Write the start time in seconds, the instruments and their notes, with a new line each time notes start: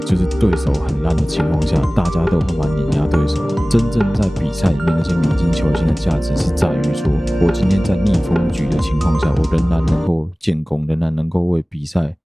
Already playing: felt piano D#3 G3 A#3 D4, synth texture A#3 A#4, ambient pad C4 G4 A#4 D#6
0.02 closed hi-hat
0.09 sub bass C2, kick
0.31 closed hi-hat
0.53 cross-stick
0.67 kick, low bongo
0.74 closed hi-hat
0.89 kick, closed hi-hat, low bongo
1.10 closed hi-hat
1.18 kick, closed hi-hat, low bongo
1.29 felt piano D#3 G3
1.34 felt piano A#3 D4
1.40 cross-stick
1.54 kick
1.62 sub bass A#1, closed hi-hat
1.76 closed hi-hat, low bongo
1.83 sub bass G1, ambient pad G3 D5, synth bell C6, kick
2.05 synth bell D6, closed hi-hat
2.27 cross-stick
2.41 kick, low bongo
2.49 closed hi-hat
2.63 closed hi-hat, low bongo
2.88 sub bass D2, felt piano D3 G3, kick, closed hi-hat, low bongo
2.93 felt piano A#3 D4
3.14 synth bell D6, cross-stick
3.36 closed hi-hat
3.49 closed hi-hat
3.57 sub bass G1, synth bell C6, kick
3.79 closed hi-hat
4.01 cross-stick
4.14 kick, low bongo
4.22 closed hi-hat
4.36 kick, closed hi-hat, low bongo
4.58 closed hi-hat
4.66 kick, closed hi-hat, low bongo
4.80 synth bell F6
4.88 synth bell F6, cross-stick
5.02 felt piano D3, kick
5.08 felt piano F3 A#3, closed hi-hat
5.14 felt piano C4
5.24 closed hi-hat, low bongo
5.31 sub bass A#1, ambient pad A#3 F4 C5, kick
5.53 closed hi-hat
5.75 cross-stick
5.89 kick, low bongo
5.97 closed hi-hat
6.11 closed hi-hat, low bongo
6.36 felt piano D3 F3
6.40 sub bass D2, felt piano A#3 C4, kick, closed hi-hat, low bongo
6.62 cross-stick
6.84 closed hi-hat
6.98 closed hi-hat
7.05 sub bass A#1, kick
7.27 closed hi-hat
7.49 cross-stick
7.63 kick, low bongo
7.71 closed hi-hat
7.84 kick, closed hi-hat, low bongo
8.07 closed hi-hat
8.14 kick, closed hi-hat, low bongo
8.24 sub bass F1, felt piano D3 F3
8.29 felt piano A#3 C4
8.36 cross-stick
8.50 kick
8.57 sub bass F1, closed hi-hat
8.72 closed hi-hat, low bongo
8.78 sub bass C2, synth texture A#3 A#4, ambient pad C4 G4 A#4 D#6, synth bell C6, kick
9.01 synth bell D#6, closed hi-hat
9.15 synth bell C6
9.23 synth bell C6, cross-stick
9.36 kick, low bongo
9.44 closed hi-hat
9.58 closed hi-hat, low bongo
9.84 sub bass G1, felt piano D#3 G3, kick, closed hi-hat, low bongo
9.89 felt piano A#3 D4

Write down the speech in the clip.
就是对手很烂的情况下，大家都有办法碾压对手啊。真正在比赛里面那些明星球星的价值是在于说，我今天在逆风局的情况下，我仍然能够建功，仍然能够为比赛。